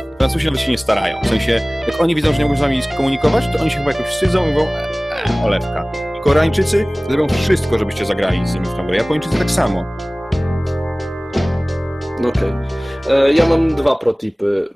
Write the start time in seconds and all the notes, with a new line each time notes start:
Already playing: C2 D3 E4 G4 A#4 D5
0.20 C2 E4 G4 A#4 D5 G5, kick, closed hi-hat
0.53 E4 G4 A#4 D5, closed hi-hat
0.57 E5
0.88 E4 G4 A#4 E5 G5, closed hi-hat
1.21 C2 C3 G3 A#3 E4 G4 A#4 D5 E5, closed hi-hat
1.26 snare
1.56 E4 G4 A#4 D5, closed hi-hat
1.83 D5
1.89 E4 G4 A#4 D#5 E5, closed hi-hat
2.22 A#1 A#2 F3 G#3 D4 F4 G#4 C5 D5 F5, kick, closed hi-hat
2.56 F4 G#4 C5 D5, closed hi-hat
2.77 D#5
2.91 F4 G#4 C5 F5, closed hi-hat
3.24 A#1 A#2 F3 G#3 D4 F4 G#4 C5 D5, snare, closed hi-hat
3.57 F4 G#4 C5 D5, closed hi-hat
3.91 F4 G#4 C5 F5, closed hi-hat
3.95 D5
4.25 A#1 F4 G#4 C5 D5 F5, kick, closed hi-hat
4.57 F4 G#4 C5 F5, closed hi-hat
4.89 F4 G#4 C5 D5, closed hi-hat
5.25 A#1 A#2 F3 G#3 D4 F4 G#4 C5 F5 G#5, closed hi-hat
5.29 snare
5.58 F4 G#4 C5 D5, closed hi-hat
5.64 F5
5.93 F4 G#4 C5 F5, closed hi-hat
6.25 F1 F2 D#3 A3 C4 D#4 G4 G#4 A4 C5 D#5 G5, kick, closed hi-hat
6.61 G4 A4 C5 D#5, closed hi-hat
6.95 G4 A4 C5 D#5, closed hi-hat
7.28 F1 F2 D#3 A3 C4 G4 A4 C5 D#5, snare, closed hi-hat
7.62 G4 A4 C5 D#5, closed hi-hat
7.96 G4 A4 C5 F5, closed hi-hat
8.28 A#1 A#2 F3 G#3 C4 D4 F4 G#4 C5 D5, kick, closed hi-hat
8.63 F4 G#4 C5 D5, closed hi-hat
8.96 C4 F4 G#4 C5 D5, closed hi-hat
9.31 A#1 A#2 F3 G#3 D4 F4 G#4 C5 F5, snare, closed hi-hat
9.35 D4
9.64 F4 G#4 C5 F5, closed hi-hat
9.97 F4 G#4 C5 F5, closed hi-hat
10.31 F1 F2 D#3 A3 C4 D#4 G4 A4 C5 D#5, kick, closed hi-hat
10.65 G4 A4 C5 D#5, closed hi-hat
10.99 G4 A4 C5 D#5, closed hi-hat
11.33 F1 F2 D#3 A3 C4 G4 A4 C5 D5, snare, closed hi-hat
11.68 G4 A4 C5 D5, closed hi-hat
12.01 G4 A4 C5 D#5, closed hi-hat
12.34 C2 C3 G3 A#3 E4 G4 A#4 D5 E5, kick, closed hi-hat
12.69 G4 A#4 D5 E5, closed hi-hat
13.03 G4 A#4 D5 E5, closed hi-hat
13.36 C2 C3 G3 A#3 E4 G4 A#4 D5 G5, snare, closed hi-hat
13.69 G4 A#4 D5 G5, closed hi-hat